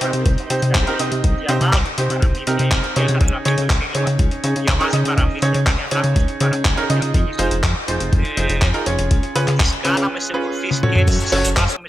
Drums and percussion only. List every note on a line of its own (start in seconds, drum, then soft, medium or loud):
0.01 closed hi-hat medium
0.13 closed hi-hat medium
0.26 kick loud
0.26 closed hi-hat medium
0.38 closed hi-hat soft
0.50 closed hi-hat medium
0.62 closed hi-hat medium
0.75 kick loud
0.75 clap loud
0.75 closed hi-hat medium
0.87 closed hi-hat soft
0.99 closed hi-hat medium
1.12 closed hi-hat soft
1.24 kick loud
1.24 closed hi-hat medium
1.49 closed hi-hat medium
1.61 closed hi-hat soft
1.73 kick loud
1.73 clap loud
1.73 closed hi-hat medium
1.86 closed hi-hat soft
1.98 closed hi-hat medium
2.10 closed hi-hat soft
2.22 kick loud
2.22 closed hi-hat medium
2.35 closed hi-hat soft
2.47 closed hi-hat medium
2.59 closed hi-hat soft
2.72 kick loud
2.72 clap loud
2.72 closed hi-hat medium
2.84 closed hi-hat soft
2.96 closed hi-hat medium
3.08 closed hi-hat medium
3.21 kick loud
3.21 closed hi-hat medium
3.45 closed hi-hat medium
3.58 closed hi-hat soft
3.70 kick loud
3.70 clap loud
3.70 closed hi-hat medium
3.95 closed hi-hat medium
4.07 closed hi-hat soft
4.19 kick loud
4.19 closed hi-hat medium
4.31 closed hi-hat soft
4.44 closed hi-hat medium
4.56 closed hi-hat soft
4.68 kick loud
4.68 clap loud
4.68 closed hi-hat medium
4.81 closed hi-hat soft
4.93 closed hi-hat medium
5.05 closed hi-hat soft
5.18 kick loud
5.18 closed hi-hat medium
5.42 closed hi-hat medium
5.54 closed hi-hat soft
5.67 kick loud
5.67 clap loud
5.67 closed hi-hat medium
5.91 closed hi-hat medium
6.04 closed hi-hat soft
6.16 kick loud
6.16 closed hi-hat medium
6.28 closed hi-hat soft
6.40 closed hi-hat medium
6.53 closed hi-hat soft
6.65 kick loud
6.65 clap loud
6.65 closed hi-hat medium
6.77 closed hi-hat soft
6.90 closed hi-hat medium
7.02 closed hi-hat soft
7.14 kick loud
7.14 closed hi-hat medium
7.39 closed hi-hat medium
7.51 closed hi-hat medium
7.63 kick loud
7.63 clap loud
7.63 closed hi-hat medium
7.88 closed hi-hat medium
8.00 closed hi-hat soft
8.13 kick loud
8.13 closed hi-hat medium
8.25 closed hi-hat soft
8.37 closed hi-hat medium
8.49 closed hi-hat soft
8.62 kick loud
8.62 clap loud
8.62 closed hi-hat medium
8.74 closed hi-hat soft
8.86 closed hi-hat medium
8.99 closed hi-hat soft
9.11 kick loud
9.11 closed hi-hat medium
9.23 closed hi-hat soft
9.36 closed hi-hat medium
9.48 clap soft
9.48 closed hi-hat medium
9.60 kick loud
9.60 clap loud
9.60 closed hi-hat medium
9.72 closed hi-hat soft
9.85 closed hi-hat medium
9.97 closed hi-hat soft
10.71 high tom medium
10.83 mid tom medium
10.95 mid tom medium
11.08 kick loud
11.08 closed hi-hat medium
11.08 crash loud
11.08 cabasa soft
11.20 cabasa soft
11.32 open hi-hat loud
11.45 closed hi-hat medium
11.45 cabasa medium
11.57 kick loud
11.57 clap loud
11.57 closed hi-hat medium
11.57 cabasa soft
11.69 cabasa soft